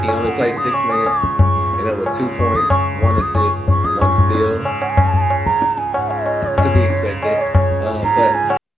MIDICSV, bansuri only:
0, 0, Header, 1, 2, 480
1, 0, Start_track
1, 0, Tempo, 326619
1, 121, Time_signature, 4, 2, 24, 8
1, 6840, Tempo, 320856
1, 12701, End_track
2, 0, Start_track
2, 0, Title_t, "Bansuri"
2, 0, Program_c, 0, 73
2, 370, Note_on_c, 0, 80, 76
2, 424, Note_on_c, 0, 78, 83
2, 439, Note_off_c, 0, 80, 0
2, 779, Note_off_c, 0, 78, 0
2, 779, Note_on_c, 0, 78, 64
2, 841, Note_on_c, 0, 87, 82
2, 864, Note_off_c, 0, 78, 0
2, 1084, Note_on_c, 0, 85, 91
2, 1106, Note_off_c, 0, 87, 0
2, 1354, Note_on_c, 0, 87, 81
2, 1376, Note_off_c, 0, 85, 0
2, 1606, Note_on_c, 0, 85, 81
2, 1628, Note_off_c, 0, 87, 0
2, 2071, Note_off_c, 0, 85, 0
2, 2085, Note_on_c, 0, 85, 83
2, 2742, Note_off_c, 0, 85, 0
2, 3530, Note_on_c, 0, 85, 85
2, 3763, Note_on_c, 0, 87, 94
2, 3785, Note_off_c, 0, 85, 0
2, 3983, Note_off_c, 0, 87, 0
2, 3992, Note_on_c, 0, 85, 91
2, 4207, Note_off_c, 0, 85, 0
2, 4480, Note_on_c, 0, 85, 76
2, 4729, Note_on_c, 0, 87, 78
2, 4751, Note_off_c, 0, 85, 0
2, 4940, Note_off_c, 0, 87, 0
2, 4949, Note_on_c, 0, 85, 80
2, 5164, Note_off_c, 0, 85, 0
2, 5434, Note_on_c, 0, 85, 78
2, 5658, Note_on_c, 0, 87, 86
2, 5680, Note_off_c, 0, 85, 0
2, 5884, Note_off_c, 0, 87, 0
2, 5893, Note_on_c, 0, 85, 89
2, 6555, Note_off_c, 0, 85, 0
2, 7082, Note_on_c, 0, 78, 77
2, 7207, Note_on_c, 0, 80, 100
2, 7230, Note_off_c, 0, 78, 0
2, 7930, Note_off_c, 0, 80, 0
2, 8042, Note_on_c, 0, 82, 100
2, 8523, Note_on_c, 0, 80, 86
2, 8545, Note_off_c, 0, 82, 0
2, 8760, Note_on_c, 0, 78, 97
2, 8782, Note_off_c, 0, 80, 0
2, 9019, Note_on_c, 0, 75, 86
2, 9041, Note_off_c, 0, 78, 0
2, 9490, Note_on_c, 0, 73, 91
2, 9512, Note_off_c, 0, 75, 0
2, 9724, Note_off_c, 0, 73, 0
2, 9733, Note_on_c, 0, 75, 93
2, 9799, Note_on_c, 0, 73, 101
2, 9814, Note_off_c, 0, 75, 0
2, 10402, Note_off_c, 0, 73, 0
2, 10703, Note_on_c, 0, 75, 104
2, 10968, Note_on_c, 0, 73, 87
2, 10990, Note_off_c, 0, 75, 0
2, 11189, Note_off_c, 0, 73, 0
2, 11195, Note_on_c, 0, 73, 82
2, 11628, Note_off_c, 0, 73, 0
2, 11906, Note_on_c, 0, 82, 117
2, 12360, Note_on_c, 0, 80, 100
2, 12382, Note_off_c, 0, 82, 0
2, 12589, Note_on_c, 0, 78, 103
2, 12611, Note_off_c, 0, 80, 0
2, 12701, Note_off_c, 0, 78, 0
2, 12701, End_track
0, 0, End_of_file